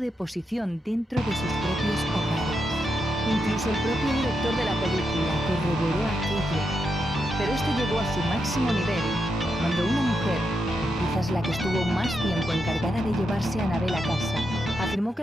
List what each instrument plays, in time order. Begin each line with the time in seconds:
1.17 picked electric bass D1, distorted electric guitar D2 A2 D3
1.32 picked electric bass D1, overdriven electric guitar A4
1.47 picked electric bass D1, distorted electric guitar D2 A2 D3
1.62 picked electric bass D1, distorted electric guitar D2 A2 D3, overdriven electric guitar C#5
1.78 picked electric bass D1, distorted electric guitar D2 A2 D3, overdriven electric guitar D5
1.93 picked electric bass D1
2.08 picked electric bass A1, distorted electric guitar D2 A2 D3, overdriven electric guitar D5
2.23 picked electric bass A1, distorted electric guitar D2 A2 D3
2.37 picked electric bass D1, distorted electric guitar D2 A2 D3, overdriven electric guitar F#5
2.53 picked electric bass D1, overdriven electric guitar E5
2.70 picked electric bass D1, distorted electric guitar D2 A2 D3
2.85 picked electric bass D1, distorted electric guitar D2 A2 D3, overdriven electric guitar D5
2.99 picked electric bass D1, distorted electric guitar D2 A2 D3, overdriven electric guitar D5
3.15 picked electric bass D1
3.30 picked electric bass A1, distorted electric guitar D2 A2 D3, overdriven electric guitar A4
3.47 picked electric bass A1, distorted electric guitar D2 A2 D3
3.62 picked electric bass D1, distorted electric guitar D2 A2 D3
3.75 picked electric bass D1, overdriven electric guitar A4
3.92 picked electric bass D1, distorted electric guitar D2 A2 D3
4.07 picked electric bass D1, distorted electric guitar D2 A2 D3, overdriven electric guitar C#5
4.22 picked electric bass D1, distorted electric guitar D2 A2 D3, overdriven electric guitar D5
4.39 picked electric bass D1
4.53 picked electric bass A1, distorted electric guitar D2 A2 D3, overdriven electric guitar D5
4.68 picked electric bass A1, distorted electric guitar D2 A2 D3
4.84 picked electric bass D1, distorted electric guitar D2 A2 D3, overdriven electric guitar F#5
4.99 picked electric bass D1, overdriven electric guitar D5
5.14 picked electric bass D1, distorted electric guitar D2 A2 D3
5.30 picked electric bass D1, distorted electric guitar D2 A2 D3
5.45 picked electric bass D1, distorted electric guitar D2 A2 D3
5.62 picked electric bass D1
5.76 picked electric bass A1, distorted electric guitar D2 A2 D3
5.91 picked electric bass G1, distorted electric guitar G2 D3 G3
6.07 picked electric bass G1, distorted electric guitar G2 D3 G3
6.23 picked electric bass G1, overdriven electric guitar E5
6.38 picked electric bass G1, distorted electric guitar G2 D3 G3
6.53 picked electric bass G1, distorted electric guitar G2 D3 G3, overdriven electric guitar F#5
6.68 picked electric bass G1, distorted electric guitar G2 D3 G3
6.85 picked electric bass G1, overdriven electric guitar G5
6.99 picked electric bass D1, distorted electric guitar G2 D3 G3
7.14 picked electric bass D2, distorted electric guitar G2 D3 G3, overdriven electric guitar A5
7.29 picked electric bass G1, distorted electric guitar G2 D3 G3, overdriven electric guitar G5
7.46 picked electric bass G1, overdriven electric guitar G5
7.60 picked electric bass G1, distorted electric guitar G2 D3 G3
7.75 picked electric bass G1, distorted electric guitar G2 D3 G3, overdriven electric guitar D5
7.90 picked electric bass G1, distorted electric guitar G2 D3 G3
8.07 picked electric bass G1
8.21 picked electric bass D1, distorted electric guitar G2 D3 G3
8.37 picked electric bass D2, distorted electric guitar G2 D3 G3
8.52 picked electric bass A1, distorted electric guitar A2 E3 A3
8.68 picked electric bass A1, overdriven electric guitar A4
8.82 picked electric bass A1, distorted electric guitar A2 E3 A3
8.98 picked electric bass A1, distorted electric guitar A2 E3 A3, overdriven electric guitar C#5
9.13 picked electric bass A1, distorted electric guitar A2 E3 A3
9.29 picked electric bass A1
9.42 picked electric bass E1, distorted electric guitar A2 E3 A3, overdriven electric guitar D5
9.59 picked electric bass E2, distorted electric guitar A2 E3 A3
9.72 picked electric bass A1, distorted electric guitar A2 E3, overdriven electric guitar C#5
9.76 distorted electric guitar A3
9.90 picked electric bass A1
10.05 picked electric bass A1, distorted electric guitar A2 E3 A3
10.21 picked electric bass A1, distorted electric guitar A2 E3 A3
10.36 picked electric bass A1, distorted electric guitar A2 E3 A3
10.52 picked electric bass A1
10.67 picked electric bass E1, distorted electric guitar A2 E3 A3
10.82 picked electric bass C#2, distorted electric guitar A2 E3 A3
10.97 picked electric bass D1, distorted electric guitar D2 A2 D3
11.13 picked electric bass D1, distorted electric guitar D2 A2
11.28 picked electric bass D1, distorted electric guitar D2 A2
11.42 picked electric bass D1, distorted electric guitar D2 A2, overdriven electric guitar D5
11.52 overdriven electric guitar E5
11.58 picked electric bass D1, distorted electric guitar D2 A2, overdriven electric guitar F#5
11.73 picked electric bass D1, distorted electric guitar D2 A2
11.88 picked electric bass D1, distorted electric guitar D2 A2
12.04 picked electric bass D1, distorted electric guitar D2 A2, overdriven electric guitar D5
12.20 picked electric bass D1, distorted electric guitar D2 A2
12.36 picked electric bass D1, distorted electric guitar D2 A2
12.42 overdriven electric guitar D5
12.50 picked electric bass D1, distorted electric guitar D2 A2, overdriven electric guitar A4
12.66 picked electric bass D1, distorted electric guitar D2 A2
12.82 picked electric bass D1, distorted electric guitar D2 A2
12.97 picked electric bass D1, distorted electric guitar D2 A2
13.13 picked electric bass D1, distorted electric guitar D2 A2
13.28 picked electric bass D1, distorted electric guitar D2 A2
13.43 picked electric bass D1, distorted electric guitar D2 A2
13.59 picked electric bass D1, distorted electric guitar D2 A2
13.73 picked electric bass D1, distorted electric guitar D2 A2
13.89 picked electric bass D1, distorted electric guitar D2 A2, overdriven electric guitar F#5
13.98 overdriven electric guitar E5
14.04 picked electric bass D1, distorted electric guitar D2 A2, overdriven electric guitar D5
14.20 picked electric bass D1, distorted electric guitar D2 A2
14.36 picked electric bass D1, distorted electric guitar D2 A2, overdriven electric guitar B4
14.50 picked electric bass D1, distorted electric guitar D2 A2
14.66 picked electric bass D1, distorted electric guitar D2 A2, overdriven electric guitar A4
14.81 picked electric bass D1, distorted electric guitar D2 A2, overdriven electric guitar A4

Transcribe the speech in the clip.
de posición dentro de sus propios hogares. Incluso el propio director de la película corroboró aquello. Pero esto llegó a su máximo nivel cuando una mujer quizás la que estuvo más tiempo encargada de llevarse a Anabel a casa, afirmó que